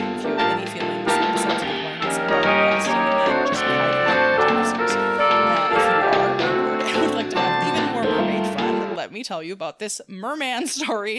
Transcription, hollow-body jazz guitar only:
0.00 0.25 G3 medium
0.00 0.26 A#3 medium
0.00 0.27 F4 medium
0.00 0.27 A4 medium
0.39 0.67 G3 medium
0.39 0.67 A#3 medium
0.39 0.67 F4 medium
0.39 0.67 A4 medium
0.79 1.07 G3 medium
0.79 1.08 A#3 medium
0.79 1.08 F4 medium
0.79 1.08 A4 medium
1.20 1.48 G3 medium
1.20 1.48 A#3 medium
1.20 1.49 F4 medium
1.20 1.49 A4 medium
1.62 1.89 D#3 soft
1.62 1.90 A#3 medium
1.62 1.90 C#4 soft
1.62 1.91 G4 medium
2.03 2.31 D#3 medium
2.03 2.31 A#3 medium
2.03 2.31 C#4 medium
2.03 2.31 G4 medium
2.44 2.71 D#3 soft
2.44 2.72 A#3 medium
2.44 2.72 C#4 medium
2.44 2.72 G4 medium
2.86 3.13 D#3 medium
2.86 3.13 A#3 medium
2.86 3.13 C#4 medium
2.86 3.14 G4 medium
3.25 3.53 D3 soft
3.25 3.53 A3 soft
3.25 3.54 C4 soft
3.25 3.54 F#4 soft
3.66 3.94 D3 medium
3.66 3.94 A3 medium
3.66 3.95 C4 medium
3.66 3.95 F#4 medium
4.07 4.35 D3 medium
4.07 4.35 A3 medium
4.07 4.36 C4 medium
4.07 4.36 F#4 medium
4.48 4.76 D3 medium
4.48 4.76 A3 medium
4.48 4.76 C4 medium
4.48 4.76 F#4 medium
4.88 5.17 G3 soft
4.88 5.17 A#3 soft
4.88 5.17 F4 medium
4.88 5.18 A4 medium
5.29 5.57 G3 medium
5.29 5.58 A#3 medium
5.29 5.58 F4 medium
5.29 5.58 A4 medium
5.68 5.97 G3 soft
5.68 5.98 A#3 medium
5.68 5.98 F4 medium
5.68 5.99 A4 medium
6.12 6.40 G3 medium
6.12 6.40 A#3 medium
6.12 6.40 F4 medium
6.12 6.41 A4 medium
6.54 6.81 D3 soft
6.54 6.82 A3 soft
6.54 6.82 C4 soft
6.54 6.82 F#4 medium
6.95 7.22 D3 medium
6.95 7.22 A3 medium
6.95 7.23 C4 medium
6.95 7.23 F#4 medium
7.35 7.63 D3 soft
7.35 7.64 A3 medium
7.35 7.64 C4 medium
7.35 7.64 F#4 medium
7.77 8.04 D3 medium
7.77 8.04 A3 medium
7.77 8.05 C4 medium
7.77 8.05 F#4 medium
8.18 8.45 G3 medium
8.18 8.45 A#3 medium
8.18 8.46 F4 medium
8.18 8.46 A4 medium
8.57 8.85 G3 medium
8.57 8.86 A#3 medium
8.57 8.86 F4 medium
8.57 8.87 A4 medium

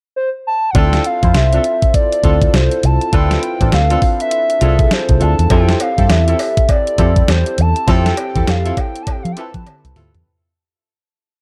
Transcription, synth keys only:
0.75 1.17 C4 medium
0.75 1.18 E4 medium
0.75 1.18 F4 medium
0.75 1.18 A4 medium
1.23 2.15 C4 medium
1.23 2.16 E4 medium
1.23 2.16 F4 medium
1.23 2.16 C5 medium
2.24 3.06 C4 medium
2.24 3.06 E4 medium
2.24 3.06 F4 medium
2.24 3.06 A4 medium
3.12 3.55 C4 medium
3.12 3.55 E4 medium
3.12 3.55 F4 medium
3.12 3.55 B4 medium
3.61 4.53 C4 medium
3.61 4.53 D4 medium
3.61 4.53 F4 medium
3.61 4.54 A4 medium
4.61 5.43 C4 medium
4.61 5.43 E4 medium
4.61 5.44 F4 medium
4.61 4.70 G#4 medium
4.69 5.47 A4 medium
5.50 5.92 C4 medium
5.50 5.93 E4 medium
5.50 5.93 G4 medium
5.50 5.93 A4 medium
5.98 6.90 C4 medium
5.98 6.91 E4 medium
5.98 6.91 G4 medium
5.98 6.91 A4 medium
6.98 7.80 C4 medium
6.98 7.81 E4 medium
6.98 7.81 G4 medium
6.98 7.81 A4 medium
7.87 8.30 C4 medium
7.87 8.30 E4 medium
7.87 8.30 G4 medium
7.87 8.31 A4 medium
8.36 9.28 C4 medium
8.36 9.28 E4 medium
8.36 9.28 G4 medium
8.36 9.29 A4 medium
9.36 10.18 C4 medium
9.36 10.18 E4 medium
9.36 10.19 G4 medium
9.36 10.19 B4 medium

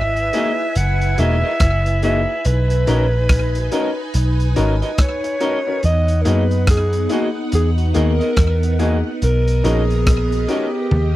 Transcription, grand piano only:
0.33 0.49 A#3 loud
0.33 0.49 D#4 medium
0.33 0.49 F#4 medium
0.33 0.49 G#4 loud
1.18 1.34 A#3 medium
1.18 1.34 D#4 medium
1.18 1.34 F#4 medium
1.18 1.34 G#4 loud
2.03 2.19 A#3 loud
2.03 2.19 D#4 loud
2.03 2.19 F#4 medium
2.03 2.19 G#4 loud
2.87 3.03 C#4 loud
2.87 3.03 D#4 medium
2.87 3.03 F#4 medium
2.87 3.03 A#4 loud
3.56 3.62 F#4 soft
3.56 3.62 A#4 soft
3.72 3.88 C#4 loud
3.72 3.88 D#4 medium
3.72 3.88 F#4 medium
3.72 3.88 A#4 loud
4.56 4.72 C#4 medium
4.56 4.72 D#4 medium
4.56 4.72 F#4 medium
4.56 4.72 A#4 loud
5.41 5.57 C#4 medium
5.41 5.57 D#4 medium
5.41 5.57 F#4 medium
5.41 5.57 A#4 loud
5.67 5.77 C#4 medium
5.67 5.77 D#4 medium
5.67 5.77 F#4 medium
5.67 5.77 A#4 medium
6.25 6.41 A#3 loud
6.25 6.41 D#4 medium
6.25 6.41 F#4 loud
6.25 6.42 G#4 loud
7.10 7.26 A#3 loud
7.10 7.26 D#4 medium
7.10 7.26 F#4 medium
7.10 7.26 G#4 loud
7.94 8.10 A#3 loud
7.94 8.10 D#4 medium
7.94 8.10 F#4 medium
7.94 8.11 G#4 medium
8.79 8.95 A#3 loud
8.79 8.95 D#4 medium
8.79 8.95 F#4 medium
8.79 8.95 G#4 loud
9.64 9.80 C#4 loud
9.64 9.80 D#4 loud
9.64 9.80 F#4 medium
9.64 9.80 A#4 loud
10.32 10.39 F#4 soft
10.32 10.39 A#4 soft
10.48 10.64 C#4 loud
10.48 10.64 D#4 medium
10.48 10.64 F#4 medium
10.48 10.65 A#4 loud

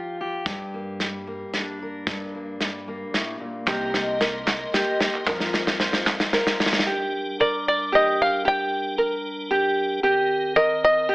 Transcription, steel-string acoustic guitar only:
0.00 0.46 F3 medium
0.00 0.43 F4 soft
0.00 0.19 G4 medium
0.21 1.82 G4 medium
0.47 2.06 G2 medium
0.74 1.27 A#3 soft
1.01 2.60 G3 soft
1.27 2.33 A#3 medium
1.55 3.68 D4 soft
1.82 3.17 A#4 soft
2.07 3.13 G2 medium
2.35 2.87 A#3 soft
2.60 3.64 G3 medium
2.88 5.27 A#3 medium
3.14 3.40 A2 medium
3.40 3.67 A#2 medium

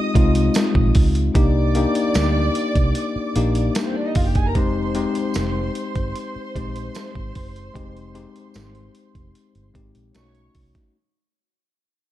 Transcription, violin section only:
0.00 0.92 D#5 medium
0.00 0.91 D#6 loud
1.36 3.74 D5 loud
1.36 3.74 D6 medium
3.86 3.96 C4 medium
3.86 3.96 C5 medium
3.95 4.05 D4 medium
3.95 4.05 D5 medium
4.05 4.15 D#4 medium
4.05 4.15 D#5 medium
4.15 4.26 F4 medium
4.15 4.25 F5 medium
4.25 4.35 G4 medium
4.25 4.36 G5 medium
4.36 4.46 G#4 medium
4.36 4.46 G#5 medium
4.47 4.56 A#4 medium
4.47 4.56 A#5 medium
4.57 9.72 C5 medium
4.57 9.72 C6 loud
10.15 10.54 C#5 medium
10.15 10.54 C#6 loud

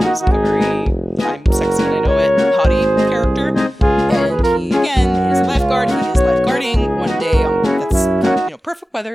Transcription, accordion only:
0.01 0.12 A#3 medium
0.01 0.12 D#4 medium
0.01 0.12 F#4 medium
0.59 0.71 B3 medium
0.59 0.71 D#4 medium
0.59 0.71 G#4 medium
1.20 1.31 B3 medium
1.20 1.31 D#4 medium
1.20 1.31 G#4 medium
1.78 1.90 A#3 medium
1.78 1.91 C#4 medium
1.78 1.90 F#4 medium
2.36 2.49 A#3 medium
2.36 2.48 C#4 medium
2.36 2.49 F#4 medium
2.96 3.08 G#3 medium
2.96 3.08 C4 soft
2.96 3.08 D#4 medium
3.55 3.66 G#3 medium
3.55 3.66 C4 medium
3.55 3.66 D#4 medium
4.14 4.25 G#3 medium
4.14 4.25 C#4 medium
4.14 4.25 F4 medium
4.71 4.82 G#3 medium
4.71 4.82 C#4 medium
4.71 4.82 F4 medium
5.30 5.41 A#3 medium
5.30 5.41 C#4 soft
5.30 5.41 F#4 medium
5.88 6.00 A#3 medium
5.88 6.00 C#4 medium
5.88 6.00 F#4 medium
6.48 6.60 B3 soft
6.48 6.60 D#4 medium
6.48 6.60 F#4 medium
7.07 7.19 B3 medium
7.07 7.18 D#4 medium
7.07 7.19 F#4 medium
7.65 7.77 A#3 medium
7.65 7.77 C#4 medium
7.65 7.77 F#4 medium
8.22 8.35 A#3 medium
8.22 8.34 C#4 medium
8.22 8.34 F#4 medium

